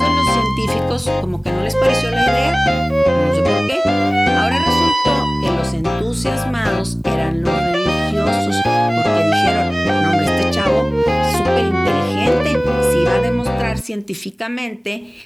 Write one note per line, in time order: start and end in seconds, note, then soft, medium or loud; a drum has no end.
0.00 0.24 E2 medium
0.00 0.67 C6 loud
0.26 0.65 C2 medium
0.26 0.38 C3 medium
0.26 0.38 G3 medium
0.26 0.38 A#3 medium
0.26 0.38 E4 medium
0.26 0.39 G4 medium
0.65 1.05 F1 medium
0.65 0.89 F3 medium
0.65 0.89 C4 medium
0.65 0.89 D#4 medium
0.65 0.89 G#4 medium
1.05 1.45 G1 medium
1.05 1.18 F3 medium
1.05 1.18 C4 medium
1.05 1.18 D#4 loud
1.05 1.19 G#4 medium
1.45 1.85 G#1 medium
1.45 1.68 F3 medium
1.45 1.68 C4 medium
1.45 1.69 D#4 medium
1.45 1.69 G#4 medium
1.74 1.90 C5 medium
1.84 2.25 A#1 medium
1.84 1.97 F3 medium
1.84 1.97 C4 medium
1.84 1.97 D#4 medium
1.84 1.98 G#4 medium
1.89 2.13 D#5 medium
2.15 2.29 G5 loud
2.25 2.65 C#2 medium
2.25 2.48 C#3 medium
2.25 2.48 G#3 medium
2.25 2.48 C4 medium
2.25 2.48 F4 medium
2.25 2.48 G#4 medium
2.25 2.55 F5 medium
2.54 2.69 G5 loud
2.66 3.05 D#2 medium
2.66 2.77 C#3 medium
2.66 2.78 G#3 medium
2.66 2.78 C4 medium
2.66 2.78 F4 loud
2.66 2.78 G#4 medium
2.66 2.92 F5 medium
2.93 3.10 C#5 medium
3.05 3.45 F2 medium
3.05 3.27 C#3 medium
3.05 3.28 G#3 medium
3.05 3.28 C4 medium
3.05 3.28 F4 medium
3.05 3.28 G#4 medium
3.05 3.35 C5 medium
3.34 3.49 C#5 medium
3.45 3.70 G#2 medium
3.45 3.57 C#3 medium
3.45 3.57 G#3 medium
3.45 3.58 C4 medium
3.45 3.58 F4 loud
3.45 3.58 G#4 medium
3.45 3.72 D#5 medium
3.72 3.90 E5 medium
3.72 muted fingered electric bass stroke soft
3.85 4.24 G2 medium
3.85 4.08 D3 medium
3.85 4.08 F3 medium
3.85 4.08 B3 medium
3.85 4.09 D4 medium
3.85 4.09 G4 medium
3.85 4.13 F5 medium
4.13 4.29 F#5 medium
4.26 4.65 F2 medium
4.26 4.38 D3 medium
4.26 4.38 F3 medium
4.26 4.38 B3 medium
4.26 4.38 D4 medium
4.26 4.38 G4 medium
4.26 4.52 G5 medium
4.54 5.43 B5 loud
4.66 4.90 E2 medium
4.66 4.88 D3 medium
4.66 4.88 F3 medium
4.66 4.88 B3 medium
4.66 4.88 D4 medium
4.66 4.89 G4 medium
4.92 muted fingered electric bass stroke soft
5.05 5.45 D2 loud
5.05 5.17 D3 medium
5.05 5.17 F3 medium
5.05 5.17 B3 medium
5.05 5.18 D4 medium
5.05 5.17 G4 loud
5.45 5.85 C2 loud
5.45 5.67 C3 medium
5.45 5.67 G3 medium
5.45 5.68 A#3 medium
5.45 5.68 E4 medium
5.45 5.68 G4 medium
5.84 6.24 A#1 loud
5.84 5.97 C3 medium
5.84 5.97 G3 medium
5.84 5.97 A#3 medium
5.84 5.98 E4 loud
5.84 5.98 G4 medium
6.25 6.64 G#1 medium
6.25 6.47 C3 medium
6.25 6.48 G3 medium
6.25 6.47 A#3 medium
6.25 6.47 E4 medium
6.25 6.48 G4 medium
6.65 7.04 A#1 loud
6.65 6.77 C3 medium
6.65 6.77 G3 medium
6.65 6.77 A#3 medium
6.65 6.78 E4 medium
6.65 6.77 G4 medium
7.04 7.45 C2 medium
7.04 7.27 C3 medium
7.04 7.27 G3 medium
7.04 7.27 A#3 medium
7.04 7.28 D#4 medium
7.04 7.28 G4 medium
7.45 7.70 D2 medium
7.45 7.57 C3 medium
7.45 7.58 G3 medium
7.45 7.58 A#3 medium
7.45 7.58 D#4 medium
7.45 7.58 G4 loud
7.45 7.75 F5 medium
7.70 7.90 D5 medium
7.70 muted fingered electric bass stroke soft
7.85 8.24 D#2 medium
7.85 8.07 C3 medium
7.85 8.08 G3 medium
7.85 8.08 A#3 medium
7.85 8.08 D#4 medium
7.85 8.08 G4 medium
7.85 8.12 D#5 medium
8.13 8.29 E5 medium
8.25 8.64 G2 medium
8.25 8.37 C3 medium
8.25 8.38 G3 medium
8.25 8.38 A#3 medium
8.25 8.38 D#4 medium
8.25 8.38 G4 medium
8.25 8.51 F5 medium
8.52 8.66 G5 medium
8.65 9.04 A#2 medium
8.65 8.87 D3 medium
8.65 8.87 F3 medium
8.65 8.87 A#3 medium
8.65 8.87 D4 medium
8.65 8.88 G#4 medium
8.65 8.91 G#5 medium
8.91 9.08 F5 medium
9.04 9.44 G#2 medium
9.04 9.17 D3 medium
9.04 9.17 F3 medium
9.04 9.17 A#3 medium
9.04 9.17 D4 medium
9.04 9.17 G#4 medium
9.04 9.33 E5 medium
9.32 9.49 G5 loud
9.45 9.84 F2 medium
9.45 9.67 D3 medium
9.45 9.68 F3 medium
9.45 9.68 A#3 medium
9.45 9.68 D4 medium
9.45 9.68 G#4 medium
9.45 9.72 F5 medium
9.73 9.90 D#5 medium
9.85 10.24 G2 medium
9.85 9.98 D3 medium
9.85 9.98 F3 medium
9.85 9.98 A#3 medium
9.85 9.98 D4 medium
9.85 9.98 G#4 medium
9.89 10.15 G5 medium
10.13 10.29 F5 medium
10.25 10.64 F2 medium
10.25 10.47 F3 medium
10.25 10.48 C4 medium
10.25 10.48 D#4 medium
10.25 10.48 G#4 medium
10.25 10.52 D#5 medium
10.53 10.70 D5 medium
10.65 11.04 D2 medium
10.65 10.77 F3 medium
10.65 10.77 C4 medium
10.65 10.78 D#4 medium
10.65 10.78 G#4 medium
10.69 10.93 C5 medium
10.93 11.09 A#4 medium
11.06 11.44 D#2 medium
11.06 11.28 F3 medium
11.06 11.28 C4 medium
11.06 11.28 D#4 medium
11.06 11.29 G#4 medium
11.06 11.35 G#4 medium
11.34 11.49 F4 medium
11.45 11.84 F2 loud
11.45 11.57 F3 medium
11.45 11.57 C4 medium
11.45 11.57 D#4 medium
11.45 11.72 G4 medium
11.45 11.57 G#4 medium
11.74 11.89 F#4 medium
11.85 12.24 G2 medium
11.85 12.08 D3 medium
11.85 12.08 F3 medium
11.85 12.08 B3 medium
11.85 12.08 D4 medium
11.85 12.11 F4 medium
11.85 12.08 G4 medium
12.12 12.28 G#4 medium
12.25 12.64 D#2 medium
12.25 12.37 D3 medium
12.25 12.37 F3 medium
12.25 12.38 B3 medium
12.25 12.38 D4 medium
12.25 12.38 G4 loud
12.25 12.42 B4 medium
12.40 12.56 D5 medium
12.55 13.56 B4 medium
12.64 13.04 D2 medium
12.64 12.88 D3 medium
12.64 12.88 F3 medium
12.64 12.88 B3 medium
12.64 12.88 D4 medium
12.64 12.89 G4 medium
13.05 13.44 B1 medium
13.05 13.17 D3 medium
13.05 13.17 F3 medium
13.05 13.17 B3 medium
13.05 13.18 D4 medium
13.05 13.18 G4 medium
13.45 13.81 C2 medium
13.45 13.67 C3 medium
13.45 13.68 G3 medium
13.45 13.68 A#3 medium
13.45 13.68 D#4 medium
13.45 13.68 G4 medium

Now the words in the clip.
de los científicos como que no les pareció la idea. No sé por qué. Ahora resultó que los entusiasmados eran los religiosos, porque dijeron, no hombre, este chavo es súper inteligente, si va a demostrar científicamente